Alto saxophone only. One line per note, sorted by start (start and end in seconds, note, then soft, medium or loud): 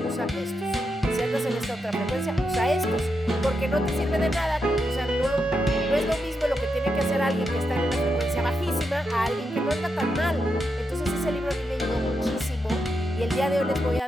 0.33 0.59 F4 medium
0.61 1.02 G4 medium
1.07 1.62 A4 loud
2.12 2.40 E4 medium
2.38 2.85 F#4 medium
2.84 3.44 A4 loud
4.64 4.82 G#4 loud
4.81 5.07 B4 medium
5.08 5.26 B4 loud
5.25 5.97 C#5 loud
5.97 6.16 A4 medium
6.14 6.42 B4 medium
6.43 6.61 B4 medium
6.60 7.32 C#5 medium
7.34 7.52 A4 medium
7.50 7.77 B4 medium
7.78 7.97 B4 medium
7.96 8.68 D5 medium
9.06 9.19 A4 medium
9.17 9.30 G4 medium
9.28 9.41 G#4 medium
9.40 9.51 B3 medium
9.49 9.64 E4 medium
9.62 9.74 G#4 medium
9.72 10.17 A4 medium
10.45 10.87 A4 medium
10.92 11.55 F4 medium
11.53 12.26 A4 medium